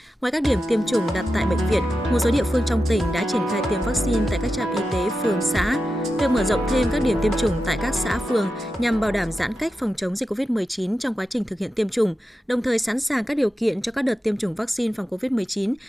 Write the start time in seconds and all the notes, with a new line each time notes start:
0.44 D2 E3 A3 D4 F#4 C6, kick, shaker
0.63 shaker
0.94 E3, shaker
1.08 kick, snare, shaker
1.26 D2, shaker
1.41 D2 E4, frame drum
1.58 F#3, shaker
1.72 B3, kick, shaker
1.90 D4, frame drum, shaker
2.05 D2 E3
2.22 snare, shaker
2.36 kick, shaker
2.54 E3, shaker
2.86 shaker
2.99 G1 E4 B4, kick, shaker
3.18 F#3, shaker
3.32 B3
3.49 D4, shaker
3.64 E3, kick, snare, shaker
3.81 G1, shaker
3.96 G1, frame drum
4.13 E3, shaker
4.28 kick, shaker
4.45 frame drum, shaker
4.60 E4
4.77 F#3, snare, shaker
4.92 B3, kick, shaker
5.09 D4, shaker
5.24 E3
5.41 shaker
5.55 E1 E4, kick, shaker
5.72 E3 A3 D4 F#4, shaker
6.05 shaker
6.19 E4, kick, snare, shaker
6.35 E1 E3 F#3 A3 D4 A4, shaker
6.51 E1 B3, frame drum
6.68 D4, shaker
6.82 E3, kick, shaker
7.01 frame drum, shaker
7.13 E1 E3 A3 D4 E4
7.32 E3, snare, shaker
7.47 kick, shaker
7.64 shaker
7.78 E3 A3 D4 E4 G4
7.95 F#3, shaker
8.10 E1 B3, kick, shaker
8.27 E3 A3 D4 F#4, shaker
8.42 E3
8.60 shaker
8.74 kick, snare, shaker
8.91 E1 E3 A3 D4 F#4, shaker
9.06 E1, frame drum
9.24 shaker
9.38 E4, kick, shaker
9.55 E3 F#3 A3 D4 F#4, frame drum, shaker
9.69 B1 E3 G3 A3 D4 F#4
9.87 D3, snare, shaker
10.01 E1, kick, shaker
10.19 E3 A3 D4 F#4, shaker
10.51 D1 D3, shaker